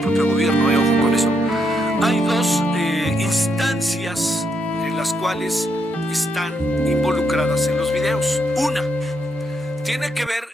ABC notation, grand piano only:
X:1
M:3/4
L:1/8
Q:1/4=51
K:Dm
V:1 name="Grand piano"
G,, D, [DGA] A, [A,DG] D, | A,, E [A,^CE] A, [A,CE] E, | [D,,D,A,CFc]6 |]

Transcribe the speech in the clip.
propio gobierno, eh, ojo con eso, hay dos eh, instancias en las cuales están involucradas en los videos. Una, tiene que ver